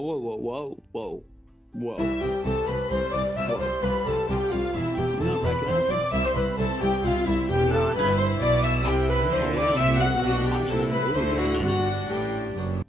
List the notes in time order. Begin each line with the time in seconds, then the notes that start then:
1.98 C2 E3 E4 E5
2.10 G3
2.21 C2 E3 G4 G5
2.33 G3
2.44 C2 E3 C4 G4 A4 A5
2.56 G3
2.67 C2 E3 B4 B5
2.79 G3
2.90 C2 E3 C4 G4 C5 C6
3.02 G3
3.13 C2 E3 D5 D6
3.25 G3
3.36 C2 F3 E5 E6
3.48 G3 D5 D6
3.59 C2 F3 C5 C6
3.71 G3
3.82 C2 F3 D4 F4 B4 B5
3.94 G3
4.05 C2 F3 A4 A5
4.17 G3
4.28 C2 F3 D4 F4 G4 G5
4.40 G3
4.51 C2 F3 F4 F5
4.63 G3
4.74 E1 E2 E4 E5
4.87 C4
4.98 E1 E2 E4 G4 G5
5.10 C4
5.21 E1 E2 C4 E4 A4 A5
5.32 C4
5.44 E1 E2 E4 B4 B5
5.56 C4
5.66 E1 E2 C4 E4 C5 C6
5.79 C4
5.89 E1 E2 E4 D5 D6
6.01 C4
6.12 C2 E4 E5 E6
6.24 C4 C5 C6
6.35 C2 E4 B4 B5
6.48 C4
6.58 C2 C4 E4 A4 A5
6.71 C4
6.81 C2 E4 G4 G5
6.93 C4
7.04 C2 C4 E4 F4 F5
7.16 C4
7.26 C2 E4 E5
7.38 C4
7.49 E1 E2 G4 G5
7.72 A4 A5
7.95 G1 G2 B3 E4 B4 B5
8.18 C5 C6
8.40 B1 B2 B3 E4 D5 D6
8.63 E5 E6
8.86 C2 C3 E4 G4 G5
9.09 B4 B5
9.32 D2 D3 C4 E4 C5 C6
9.55 D5 D6
9.77 C2 C3 C4 E4 E5 E6
10.00 F#5 F#6
10.23 B1 B2 D4 F#4 F#5
10.46 G4 G5
10.69 C2 C3 C4 E4 A4 A5
10.92 B4 B5
11.15 D2 D3 A3 D4 E4 C5 C6
11.38 F#4 F#5
11.62 G1 G2 D4 F#4 F#5
12.09 A1 A2 B3 D4 G4 G5
12.56 F#1 F#2 B3 D4